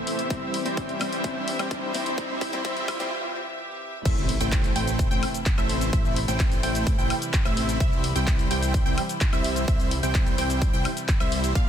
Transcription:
Already playing: E3 A3 C4 E4 G4 C5 E5, riser
0.07 open hi-hat
0.19 closed hi-hat
0.30 G3 C4 E4 C5 E5, kick, closed hi-hat
0.54 open hi-hat
0.65 G3 C4 E4 C5 G5, closed hi-hat
0.77 kick, closed hi-hat
0.89 closed hi-hat
1.00 G3 C4 E4 C5 G5, open hi-hat, high woodblock
1.13 closed hi-hat
1.24 G3 C4 E4 C5 E5, kick, closed hi-hat
1.48 open hi-hat
1.59 G3 C4 E4 C5 G5, closed hi-hat, high woodblock
1.71 kick, closed hi-hat
1.93 G3 C4 E4 C5 G5, open hi-hat
2.06 closed hi-hat
2.17 G3 C4 E4 C5 E5, kick, closed hi-hat
2.41 kick, open hi-hat
2.52 G3 C4 E4 C5 G5, closed hi-hat
2.64 G3 C4 E4 C5 E5, kick, closed hi-hat
2.77 closed hi-hat
2.88 kick, open hi-hat, high woodblock
2.99 G3 C4 E4 C5 G5, closed hi-hat
4.05 A1 C3 E3 A3 C4 E4 C5 E5, kick, closed hi-hat, crash, impact, shaker
4.18 shaker
4.29 open hi-hat
4.41 A1 A3 C4 E4 C5 G5, closed hi-hat, shaker
4.52 kick, clap, closed hi-hat, shaker
4.64 closed hi-hat, shaker
4.76 A1 A3 C4 E4 C5 G5, open hi-hat
4.88 closed hi-hat, shaker
4.99 kick, closed hi-hat, shaker
5.11 A1 A3 C4 E4 C5 G5, shaker
5.23 open hi-hat, high woodblock
5.34 closed hi-hat, shaker
5.46 kick, clap, closed hi-hat, shaker
5.58 A1 A3 C4 E4 C5 E5, high woodblock, shaker
5.69 open hi-hat
5.81 closed hi-hat, shaker
5.93 A1 G3 A3 C4 E4 C5 E5, kick, closed hi-hat, shaker
6.05 shaker
6.16 open hi-hat
6.28 A1 A3 C4 E4 C5 G5, closed hi-hat, shaker
6.40 kick, clap, closed hi-hat, shaker
6.52 closed hi-hat, shaker
6.63 A1 A3 C4 E4 C5 G5, open hi-hat
6.75 closed hi-hat, shaker
6.87 kick, closed hi-hat, shaker
6.98 A1 A3 C4 E4 C5 G5, shaker
7.10 open hi-hat, high woodblock
7.22 closed hi-hat, shaker
7.33 kick, clap, closed hi-hat, shaker
7.45 A1 A3 C4 E4 C5 E5, high woodblock, shaker
7.57 open hi-hat
7.69 closed hi-hat, shaker
7.80 C2 G3 C4 E4 C5 E5, kick, closed hi-hat, shaker
7.93 shaker
8.04 open hi-hat
8.16 C2 G3 C4 E4 C5 G5, closed hi-hat, shaker
8.27 kick, clap, closed hi-hat, shaker
8.39 closed hi-hat, shaker
8.51 C2 G3 C4 E4 C5 G5, open hi-hat
8.63 closed hi-hat, shaker
8.74 kick, closed hi-hat, shaker
8.86 C2 G3 C4 E4 C5 G5, shaker
8.98 open hi-hat, high woodblock
9.09 closed hi-hat, shaker
9.21 kick, clap, closed hi-hat, shaker
9.33 C2 G3 C4 E4 C5 E5, high woodblock, shaker
9.44 open hi-hat
9.56 closed hi-hat, shaker
9.68 C2 G3 C4 E4 C5 E5, kick, closed hi-hat, shaker
9.80 closed hi-hat, shaker
9.91 open hi-hat
10.03 C2 G3 C4 E4 C5 G5, closed hi-hat, shaker
10.15 kick, clap, closed hi-hat, shaker
10.27 closed hi-hat, shaker
10.38 C2 G3 C4 E4 C5 G5, open hi-hat
10.50 closed hi-hat, shaker
10.62 kick, closed hi-hat, shaker
10.73 C2 G3 C4 E4 C5 G5, shaker
10.85 open hi-hat, high woodblock
10.97 closed hi-hat, shaker
11.08 kick, clap, closed hi-hat, shaker
11.20 C2 G3 C4 E4 C5 E5, high woodblock, shaker
11.32 open hi-hat
11.44 closed hi-hat, shaker
11.55 A#1 D3 F3 A#3 D4 F4 D5 F5, kick, closed hi-hat, shaker

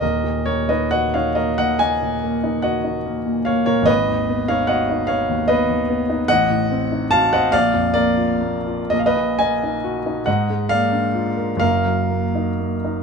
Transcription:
0.00 D#1 D#2 A#4 D#5
0.24 A#2
0.46 A#3 A#4 C#5
0.69 D#4 B4 D#5
0.91 F#4 D#5 F#5
1.14 D#4 C#5 F5
1.35 A#3 A#4 D#5
1.58 A#2 D#5 F#5
1.79 A#3 D#5 G#5
2.02 A#2
2.23 A#3
2.44 D#4
2.62 F#4 D#5 F#5
2.84 D#4
3.06 A#3
3.26 A#2
3.45 A#3 C#5 F5
3.66 A#2 A#4 C#5
3.83 G#1 D#5
3.87 B4
4.08 D#2
4.28 B3
4.48 D#4 C#5 F5
4.67 F#4 D#5 F#5
4.89 D#4
5.07 B3 C#5 F5
5.29 D#2
5.48 B3 B4 D#5
5.69 D#2
5.89 B3
6.10 D#4
6.28 A1 D#5 F#5
6.50 A2
6.71 C4
6.92 D#4
7.11 F#4 F5 A5
7.33 C5 D#5 F#5
7.52 A#1 D5 F5
7.74 F2
7.94 A#3 A#4 D5
8.17 F4
8.41 A#3
8.66 F4
8.90 A#1 D#5
8.99 F5
9.06 B4 D#5
9.16 A#2
9.39 A#3 D#5 G#5
9.63 D#4
9.84 F#4
10.06 D#4
10.26 G#2 D#5 F#5
10.49 G#3
10.69 A#3 D5 F5
10.92 D4
11.14 F4
11.37 A#4
11.57 F#1 F#2 F5
11.61 A#4
11.86 F#3
12.10 A#3
12.35 D#4
12.59 A#3
12.85 D#4

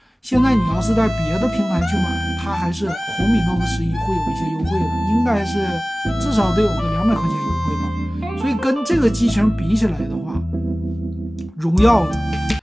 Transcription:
0.32 A1 G3 A3 C4 E4
0.37 C5
0.71 A1 E5
1.41 G3 B3 C4 E4
1.77 E2 G5
1.96 G3 B3 C4 E4
2.52 A5
2.88 G5
3.19 A1 G3 B3 C4 E4
3.56 A1
3.60 G5
3.94 A5
4.26 G3 B3 C4 E4
4.63 E2 A5
4.80 G3 B3 C4 E4
5.37 G5
6.05 A1 G3 B3 C4 E4
6.10 E5
6.41 A1
6.81 D5
7.12 G3 A3 C4 E4
7.16 C5
7.49 E2
7.68 G3 A3 C4 D4
8.22 G4
8.41 A4
8.59 C5
8.76 D5
8.91 A1 G3 B3 C4 E4 E5
9.28 A1 E5
9.99 G3 B3 C4 E4
10.35 E2
10.53 G3 B3 C4 E4
11.78 D2 F3 A3 C4 E4 D5, kick, closed hi-hat
12.12 D2 G5, closed hi-hat
12.33 snare
12.49 kick, snare, closed hi-hat

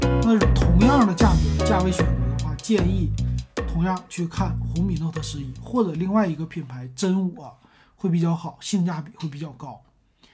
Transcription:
0.01 B1 C#4 F4 B4, closed hi-hat
0.22 closed hi-hat
0.41 B1, kick, cross-stick, closed hi-hat
0.62 F4 B4, kick
0.81 C#4 F4 B4, open hi-hat
1.01 closed hi-hat
1.20 D#2, kick, closed hi-hat, crash
1.59 D#4 F#4 C#5, closed hi-hat
1.80 closed hi-hat
1.99 A#1, kick, cross-stick, closed hi-hat
2.39 closed hi-hat
2.59 closed hi-hat
2.78 G#1, kick, closed hi-hat
3.18 B1, closed hi-hat
3.38 closed hi-hat
3.57 kick, cross-stick, closed hi-hat
3.97 closed hi-hat
4.18 closed hi-hat
4.37 A#1, closed hi-hat
4.76 A#1, closed hi-hat
4.96 closed hi-hat
5.16 G#1, cross-stick, closed hi-hat
5.37 B1
5.56 A#1, closed hi-hat
5.76 closed hi-hat
5.95 C#2, closed hi-hat
6.35 B1, closed hi-hat
6.55 closed hi-hat
6.74 B1, cross-stick, closed hi-hat
7.14 closed hi-hat
7.34 closed hi-hat

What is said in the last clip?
那同样的价格、价位选择的话，建议 同样去看红米 Note 十一或者另外一个品牌真我 会比较好，性价比会比较高。